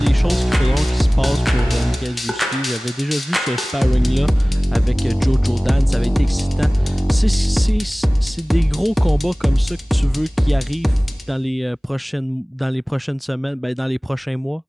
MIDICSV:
0, 0, Header, 1, 3, 480
1, 0, Start_track
1, 0, Tempo, 468750
1, 67, Time_signature, 4, 2, 24, 8
1, 13762, End_track
2, 0, Start_track
2, 0, Title_t, "Analog synth bass"
2, 0, Program_c, 0, 38
2, 66, Note_on_c, 0, 35, 90
2, 1986, Note_off_c, 0, 35, 0
2, 3908, Note_on_c, 0, 30, 85
2, 7723, Note_off_c, 0, 30, 0
2, 13762, End_track
3, 0, Start_track
3, 0, Title_t, "Drums"
3, 66, Note_on_c, 9, 36, 115
3, 66, Note_on_c, 9, 42, 70
3, 66, Note_on_c, 9, 51, 62
3, 168, Note_off_c, 9, 42, 0
3, 168, Note_off_c, 9, 51, 0
3, 169, Note_off_c, 9, 36, 0
3, 186, Note_on_c, 9, 42, 42
3, 289, Note_off_c, 9, 42, 0
3, 306, Note_on_c, 9, 46, 102
3, 306, Note_on_c, 9, 51, 88
3, 408, Note_off_c, 9, 46, 0
3, 408, Note_off_c, 9, 51, 0
3, 427, Note_on_c, 9, 42, 42
3, 529, Note_off_c, 9, 42, 0
3, 545, Note_on_c, 9, 39, 120
3, 546, Note_on_c, 9, 42, 71
3, 547, Note_on_c, 9, 36, 118
3, 647, Note_off_c, 9, 39, 0
3, 649, Note_off_c, 9, 36, 0
3, 649, Note_off_c, 9, 42, 0
3, 666, Note_on_c, 9, 42, 41
3, 768, Note_off_c, 9, 42, 0
3, 786, Note_on_c, 9, 46, 101
3, 786, Note_on_c, 9, 51, 84
3, 888, Note_off_c, 9, 46, 0
3, 888, Note_off_c, 9, 51, 0
3, 906, Note_on_c, 9, 42, 40
3, 1008, Note_off_c, 9, 42, 0
3, 1026, Note_on_c, 9, 42, 73
3, 1026, Note_on_c, 9, 51, 64
3, 1027, Note_on_c, 9, 36, 113
3, 1128, Note_off_c, 9, 42, 0
3, 1128, Note_off_c, 9, 51, 0
3, 1129, Note_off_c, 9, 36, 0
3, 1146, Note_on_c, 9, 42, 43
3, 1249, Note_off_c, 9, 42, 0
3, 1266, Note_on_c, 9, 37, 65
3, 1266, Note_on_c, 9, 46, 99
3, 1266, Note_on_c, 9, 51, 80
3, 1369, Note_off_c, 9, 37, 0
3, 1369, Note_off_c, 9, 46, 0
3, 1369, Note_off_c, 9, 51, 0
3, 1387, Note_on_c, 9, 42, 44
3, 1489, Note_off_c, 9, 42, 0
3, 1506, Note_on_c, 9, 39, 120
3, 1507, Note_on_c, 9, 36, 118
3, 1507, Note_on_c, 9, 42, 72
3, 1507, Note_on_c, 9, 51, 61
3, 1608, Note_off_c, 9, 39, 0
3, 1609, Note_off_c, 9, 36, 0
3, 1610, Note_off_c, 9, 42, 0
3, 1610, Note_off_c, 9, 51, 0
3, 1627, Note_on_c, 9, 37, 70
3, 1627, Note_on_c, 9, 42, 41
3, 1729, Note_off_c, 9, 37, 0
3, 1729, Note_off_c, 9, 42, 0
3, 1747, Note_on_c, 9, 46, 102
3, 1747, Note_on_c, 9, 51, 85
3, 1849, Note_off_c, 9, 46, 0
3, 1849, Note_off_c, 9, 51, 0
3, 1866, Note_on_c, 9, 42, 40
3, 1969, Note_off_c, 9, 42, 0
3, 1986, Note_on_c, 9, 42, 73
3, 1986, Note_on_c, 9, 51, 62
3, 2088, Note_off_c, 9, 42, 0
3, 2088, Note_off_c, 9, 51, 0
3, 2105, Note_on_c, 9, 42, 42
3, 2208, Note_off_c, 9, 42, 0
3, 2225, Note_on_c, 9, 46, 105
3, 2225, Note_on_c, 9, 51, 84
3, 2327, Note_off_c, 9, 46, 0
3, 2327, Note_off_c, 9, 51, 0
3, 2346, Note_on_c, 9, 37, 81
3, 2346, Note_on_c, 9, 42, 42
3, 2448, Note_off_c, 9, 37, 0
3, 2448, Note_off_c, 9, 42, 0
3, 2464, Note_on_c, 9, 39, 122
3, 2465, Note_on_c, 9, 42, 72
3, 2465, Note_on_c, 9, 51, 60
3, 2566, Note_off_c, 9, 39, 0
3, 2568, Note_off_c, 9, 42, 0
3, 2568, Note_off_c, 9, 51, 0
3, 2584, Note_on_c, 9, 39, 38
3, 2585, Note_on_c, 9, 42, 43
3, 2686, Note_off_c, 9, 39, 0
3, 2687, Note_off_c, 9, 42, 0
3, 2706, Note_on_c, 9, 46, 105
3, 2706, Note_on_c, 9, 51, 85
3, 2808, Note_off_c, 9, 46, 0
3, 2808, Note_off_c, 9, 51, 0
3, 2826, Note_on_c, 9, 42, 42
3, 2928, Note_off_c, 9, 42, 0
3, 2945, Note_on_c, 9, 42, 72
3, 2945, Note_on_c, 9, 51, 64
3, 3048, Note_off_c, 9, 42, 0
3, 3048, Note_off_c, 9, 51, 0
3, 3066, Note_on_c, 9, 42, 44
3, 3168, Note_off_c, 9, 42, 0
3, 3187, Note_on_c, 9, 46, 102
3, 3187, Note_on_c, 9, 51, 83
3, 3289, Note_off_c, 9, 46, 0
3, 3289, Note_off_c, 9, 51, 0
3, 3306, Note_on_c, 9, 42, 43
3, 3409, Note_off_c, 9, 42, 0
3, 3425, Note_on_c, 9, 39, 126
3, 3426, Note_on_c, 9, 42, 74
3, 3426, Note_on_c, 9, 51, 61
3, 3527, Note_off_c, 9, 39, 0
3, 3528, Note_off_c, 9, 42, 0
3, 3528, Note_off_c, 9, 51, 0
3, 3547, Note_on_c, 9, 42, 43
3, 3649, Note_off_c, 9, 42, 0
3, 3667, Note_on_c, 9, 37, 61
3, 3667, Note_on_c, 9, 46, 105
3, 3667, Note_on_c, 9, 51, 83
3, 3770, Note_off_c, 9, 37, 0
3, 3770, Note_off_c, 9, 46, 0
3, 3770, Note_off_c, 9, 51, 0
3, 3787, Note_on_c, 9, 42, 41
3, 3889, Note_off_c, 9, 42, 0
3, 3907, Note_on_c, 9, 42, 67
3, 3908, Note_on_c, 9, 36, 113
3, 4009, Note_off_c, 9, 42, 0
3, 4010, Note_off_c, 9, 36, 0
3, 4026, Note_on_c, 9, 42, 39
3, 4129, Note_off_c, 9, 42, 0
3, 4146, Note_on_c, 9, 42, 90
3, 4248, Note_off_c, 9, 42, 0
3, 4266, Note_on_c, 9, 42, 39
3, 4369, Note_off_c, 9, 42, 0
3, 4385, Note_on_c, 9, 42, 64
3, 4388, Note_on_c, 9, 36, 114
3, 4488, Note_off_c, 9, 42, 0
3, 4490, Note_off_c, 9, 36, 0
3, 4506, Note_on_c, 9, 42, 40
3, 4608, Note_off_c, 9, 42, 0
3, 4626, Note_on_c, 9, 42, 92
3, 4729, Note_off_c, 9, 42, 0
3, 4746, Note_on_c, 9, 42, 39
3, 4849, Note_off_c, 9, 42, 0
3, 4867, Note_on_c, 9, 42, 68
3, 4868, Note_on_c, 9, 36, 111
3, 4969, Note_off_c, 9, 42, 0
3, 4970, Note_off_c, 9, 36, 0
3, 4986, Note_on_c, 9, 42, 39
3, 5089, Note_off_c, 9, 42, 0
3, 5106, Note_on_c, 9, 42, 91
3, 5208, Note_off_c, 9, 42, 0
3, 5226, Note_on_c, 9, 42, 39
3, 5329, Note_off_c, 9, 42, 0
3, 5346, Note_on_c, 9, 42, 66
3, 5348, Note_on_c, 9, 36, 113
3, 5448, Note_off_c, 9, 42, 0
3, 5450, Note_off_c, 9, 36, 0
3, 5466, Note_on_c, 9, 42, 38
3, 5569, Note_off_c, 9, 42, 0
3, 5586, Note_on_c, 9, 42, 90
3, 5688, Note_off_c, 9, 42, 0
3, 5705, Note_on_c, 9, 42, 36
3, 5808, Note_off_c, 9, 42, 0
3, 5825, Note_on_c, 9, 42, 64
3, 5828, Note_on_c, 9, 36, 118
3, 5928, Note_off_c, 9, 42, 0
3, 5930, Note_off_c, 9, 36, 0
3, 5945, Note_on_c, 9, 42, 37
3, 6048, Note_off_c, 9, 42, 0
3, 6066, Note_on_c, 9, 42, 89
3, 6169, Note_off_c, 9, 42, 0
3, 6186, Note_on_c, 9, 42, 38
3, 6289, Note_off_c, 9, 42, 0
3, 6307, Note_on_c, 9, 42, 63
3, 6308, Note_on_c, 9, 36, 114
3, 6410, Note_off_c, 9, 36, 0
3, 6410, Note_off_c, 9, 42, 0
3, 6426, Note_on_c, 9, 42, 38
3, 6528, Note_off_c, 9, 42, 0
3, 6547, Note_on_c, 9, 42, 88
3, 6650, Note_off_c, 9, 42, 0
3, 6668, Note_on_c, 9, 42, 36
3, 6770, Note_off_c, 9, 42, 0
3, 6788, Note_on_c, 9, 36, 113
3, 6788, Note_on_c, 9, 42, 64
3, 6890, Note_off_c, 9, 36, 0
3, 6890, Note_off_c, 9, 42, 0
3, 6909, Note_on_c, 9, 42, 38
3, 7011, Note_off_c, 9, 42, 0
3, 7028, Note_on_c, 9, 42, 84
3, 7131, Note_off_c, 9, 42, 0
3, 7148, Note_on_c, 9, 42, 38
3, 7250, Note_off_c, 9, 42, 0
3, 7268, Note_on_c, 9, 36, 118
3, 7268, Note_on_c, 9, 42, 60
3, 7370, Note_off_c, 9, 36, 0
3, 7370, Note_off_c, 9, 42, 0
3, 7389, Note_on_c, 9, 42, 38
3, 7491, Note_off_c, 9, 42, 0
3, 7509, Note_on_c, 9, 42, 84
3, 7611, Note_off_c, 9, 42, 0
3, 7629, Note_on_c, 9, 42, 35
3, 7731, Note_off_c, 9, 42, 0
3, 7748, Note_on_c, 9, 36, 117
3, 7749, Note_on_c, 9, 42, 60
3, 7850, Note_off_c, 9, 36, 0
3, 7851, Note_off_c, 9, 42, 0
3, 7868, Note_on_c, 9, 42, 35
3, 7971, Note_off_c, 9, 42, 0
3, 7988, Note_on_c, 9, 42, 84
3, 8090, Note_off_c, 9, 42, 0
3, 8108, Note_on_c, 9, 42, 36
3, 8211, Note_off_c, 9, 42, 0
3, 8227, Note_on_c, 9, 36, 118
3, 8229, Note_on_c, 9, 42, 59
3, 8330, Note_off_c, 9, 36, 0
3, 8331, Note_off_c, 9, 42, 0
3, 8349, Note_on_c, 9, 42, 36
3, 8451, Note_off_c, 9, 42, 0
3, 8468, Note_on_c, 9, 42, 81
3, 8571, Note_off_c, 9, 42, 0
3, 8588, Note_on_c, 9, 42, 35
3, 8690, Note_off_c, 9, 42, 0
3, 8707, Note_on_c, 9, 36, 111
3, 8708, Note_on_c, 9, 42, 61
3, 8810, Note_off_c, 9, 36, 0
3, 8810, Note_off_c, 9, 42, 0
3, 8827, Note_on_c, 9, 42, 36
3, 8930, Note_off_c, 9, 42, 0
3, 8947, Note_on_c, 9, 42, 81
3, 9049, Note_off_c, 9, 42, 0
3, 9068, Note_on_c, 9, 42, 36
3, 9170, Note_off_c, 9, 42, 0
3, 9187, Note_on_c, 9, 36, 118
3, 9187, Note_on_c, 9, 42, 59
3, 9289, Note_off_c, 9, 42, 0
3, 9290, Note_off_c, 9, 36, 0
3, 9307, Note_on_c, 9, 42, 36
3, 9409, Note_off_c, 9, 42, 0
3, 9427, Note_on_c, 9, 42, 82
3, 9529, Note_off_c, 9, 42, 0
3, 9547, Note_on_c, 9, 42, 33
3, 9649, Note_off_c, 9, 42, 0
3, 9667, Note_on_c, 9, 36, 113
3, 9667, Note_on_c, 9, 42, 57
3, 9769, Note_off_c, 9, 42, 0
3, 9770, Note_off_c, 9, 36, 0
3, 9787, Note_on_c, 9, 42, 35
3, 9890, Note_off_c, 9, 42, 0
3, 9907, Note_on_c, 9, 42, 82
3, 10009, Note_off_c, 9, 42, 0
3, 10028, Note_on_c, 9, 42, 34
3, 10130, Note_off_c, 9, 42, 0
3, 10147, Note_on_c, 9, 36, 113
3, 10147, Note_on_c, 9, 42, 57
3, 10250, Note_off_c, 9, 36, 0
3, 10250, Note_off_c, 9, 42, 0
3, 10267, Note_on_c, 9, 42, 35
3, 10370, Note_off_c, 9, 42, 0
3, 10388, Note_on_c, 9, 42, 79
3, 10490, Note_off_c, 9, 42, 0
3, 10508, Note_on_c, 9, 42, 34
3, 10610, Note_off_c, 9, 42, 0
3, 10627, Note_on_c, 9, 36, 110
3, 10627, Note_on_c, 9, 42, 59
3, 10729, Note_off_c, 9, 36, 0
3, 10730, Note_off_c, 9, 42, 0
3, 10748, Note_on_c, 9, 42, 36
3, 10850, Note_off_c, 9, 42, 0
3, 10866, Note_on_c, 9, 42, 78
3, 10969, Note_off_c, 9, 42, 0
3, 10987, Note_on_c, 9, 42, 34
3, 11089, Note_off_c, 9, 42, 0
3, 11107, Note_on_c, 9, 36, 111
3, 11107, Note_on_c, 9, 42, 55
3, 11209, Note_off_c, 9, 36, 0
3, 11209, Note_off_c, 9, 42, 0
3, 11226, Note_on_c, 9, 42, 34
3, 11328, Note_off_c, 9, 42, 0
3, 11346, Note_on_c, 9, 42, 79
3, 11448, Note_off_c, 9, 42, 0
3, 11466, Note_on_c, 9, 42, 33
3, 11569, Note_off_c, 9, 42, 0
3, 13762, End_track
0, 0, End_of_file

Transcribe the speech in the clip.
des choses qu'il faudront qu'il se passe pour euh, Michael Zuski. J'avais déjà vu ce sparring là avec euh, Jojo Dan, ça avait été excitant. C'est c'est c'est des gros combats comme ça que tu veux qu'ils arrivent dans les euh, prochaines dans les prochaines semaines, ben dans les prochains mois?